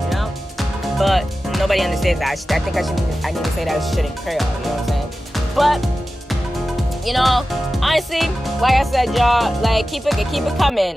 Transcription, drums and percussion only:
0.02 closed hi-hat, shaker
0.12 kick, closed hi-hat, ride, shaker
0.25 snare, closed hi-hat, shaker
0.36 open hi-hat, shaker
0.49 closed hi-hat, shaker
0.59 kick, snare, clap, closed hi-hat, ride, shaker
0.73 closed hi-hat, high woodblock, shaker
0.82 clap, open hi-hat, shaker
0.97 closed hi-hat, high woodblock, shaker
1.07 kick, closed hi-hat, ride, shaker
1.21 closed hi-hat, shaker
1.31 open hi-hat, shaker
1.45 closed hi-hat, shaker
1.54 kick, snare, clap, closed hi-hat, ride, shaker
1.68 closed hi-hat, shaker
1.79 open hi-hat, shaker
1.92 open hi-hat, shaker
2.02 kick, closed hi-hat, ride, shaker
2.16 closed hi-hat, shaker
2.26 open hi-hat, shaker
2.40 closed hi-hat, shaker
2.49 kick, snare, clap, closed hi-hat, ride, shaker
2.64 closed hi-hat, high woodblock, shaker
2.74 open hi-hat, shaker
2.88 closed hi-hat, high woodblock, shaker
2.98 kick, closed hi-hat, ride, shaker
3.11 snare, open hi-hat, shaker
3.21 snare, open hi-hat, shaker
3.35 snare, closed hi-hat, shaker
3.45 kick, snare, clap, closed hi-hat, ride, shaker
3.59 closed hi-hat, shaker
3.69 snare, open hi-hat, shaker
3.83 closed hi-hat, shaker
3.93 kick, closed hi-hat, ride, shaker
4.06 snare, closed hi-hat, shaker
4.17 open hi-hat, high woodblock, shaker
4.30 closed hi-hat, shaker
4.40 kick, snare, clap, closed hi-hat, ride, shaker
4.54 closed hi-hat, high woodblock, shaker
4.64 clap, open hi-hat, shaker
4.78 closed hi-hat, high woodblock, shaker
4.88 kick, closed hi-hat, ride, shaker
5.02 closed hi-hat, shaker
5.11 snare, open hi-hat, shaker
5.26 snare, closed hi-hat, shaker
5.35 kick, snare, clap, closed hi-hat, ride, shaker
5.42 snare, shaker
5.49 snare, closed hi-hat, shaker
5.54 snare, shaker
5.59 open hi-hat, shaker
5.73 open hi-hat, shaker
5.83 kick, closed hi-hat, ride, shaker
5.97 closed hi-hat, shaker
6.07 open hi-hat, shaker
6.21 closed hi-hat, shaker
6.30 kick, snare, clap, closed hi-hat, ride, shaker
6.45 closed hi-hat, high woodblock, shaker
6.54 open hi-hat, shaker
6.68 closed hi-hat, high woodblock, shaker
6.79 kick, closed hi-hat, ride, shaker
6.92 snare, open hi-hat, shaker
7.02 open hi-hat, shaker
7.16 closed hi-hat, shaker
7.26 kick, snare, clap, closed hi-hat, ride, shaker
7.40 closed hi-hat, shaker
7.50 snare, open hi-hat, shaker
7.64 closed hi-hat, shaker
7.74 kick, closed hi-hat, ride, shaker
7.87 snare, closed hi-hat, shaker
7.98 open hi-hat, shaker
8.11 closed hi-hat, shaker
8.21 kick, snare, clap, closed hi-hat, ride, shaker
8.35 closed hi-hat, high woodblock, shaker
8.44 clap, open hi-hat, shaker
8.59 closed hi-hat, high woodblock, shaker
8.69 kick, closed hi-hat, ride, shaker
8.83 closed hi-hat, shaker
8.93 open hi-hat, shaker
9.07 closed hi-hat, shaker
9.16 kick, snare, clap, closed hi-hat, ride, shaker
9.30 closed hi-hat, shaker
9.40 open hi-hat, shaker
9.54 open hi-hat, shaker
9.64 kick, closed hi-hat, ride, shaker
9.78 closed hi-hat, shaker
9.88 open hi-hat, shaker
10.02 closed hi-hat, shaker
10.12 kick, snare, clap, closed hi-hat, ride, shaker
10.26 closed hi-hat, high woodblock, shaker
10.36 open hi-hat, shaker
10.49 closed hi-hat, high woodblock, shaker
10.59 kick, closed hi-hat, ride, shaker

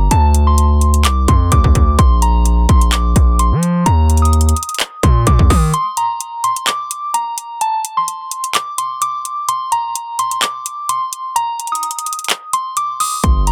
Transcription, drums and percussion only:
0.11 closed hi-hat
0.34 closed hi-hat
0.58 closed hi-hat
0.81 closed hi-hat
0.94 closed hi-hat
1.05 clap, closed hi-hat
1.28 kick, closed hi-hat
1.52 kick, closed hi-hat
1.64 kick
1.75 kick, closed hi-hat
1.99 kick, closed hi-hat
2.22 closed hi-hat
2.46 closed hi-hat
2.69 kick, closed hi-hat
2.81 closed hi-hat
2.92 clap, closed hi-hat
3.16 kick, closed hi-hat
3.39 closed hi-hat
3.63 closed hi-hat
3.86 closed hi-hat
4.10 closed hi-hat
4.17 closed hi-hat
4.25 closed hi-hat
4.33 closed hi-hat
4.41 closed hi-hat
4.49 closed hi-hat
4.56 closed hi-hat
4.63 closed hi-hat
4.69 closed hi-hat
4.74 closed hi-hat
4.80 clap, closed hi-hat
5.03 kick, closed hi-hat
5.27 kick, closed hi-hat
5.39 kick
5.50 kick, open hi-hat
5.74 closed hi-hat
5.97 closed hi-hat
6.21 closed hi-hat
6.44 closed hi-hat
6.56 closed hi-hat
6.67 clap, closed hi-hat
6.91 closed hi-hat
7.14 closed hi-hat
7.38 closed hi-hat
7.61 closed hi-hat
7.85 closed hi-hat
8.08 closed hi-hat
8.31 closed hi-hat
8.44 closed hi-hat
8.55 clap, closed hi-hat
8.78 closed hi-hat
9.02 closed hi-hat
9.25 closed hi-hat
9.49 closed hi-hat
9.72 closed hi-hat
9.95 closed hi-hat
10.19 closed hi-hat
10.31 closed hi-hat
10.42 clap, closed hi-hat
10.66 closed hi-hat
10.89 closed hi-hat
11.13 closed hi-hat
11.36 closed hi-hat
11.60 closed hi-hat
11.67 closed hi-hat
11.75 closed hi-hat
11.83 closed hi-hat
11.91 closed hi-hat
11.99 closed hi-hat
12.06 closed hi-hat
12.13 closed hi-hat
12.19 closed hi-hat
12.24 closed hi-hat
12.30 clap, closed hi-hat
12.53 closed hi-hat
12.77 closed hi-hat
13.00 open hi-hat
13.24 kick, closed hi-hat
13.47 closed hi-hat

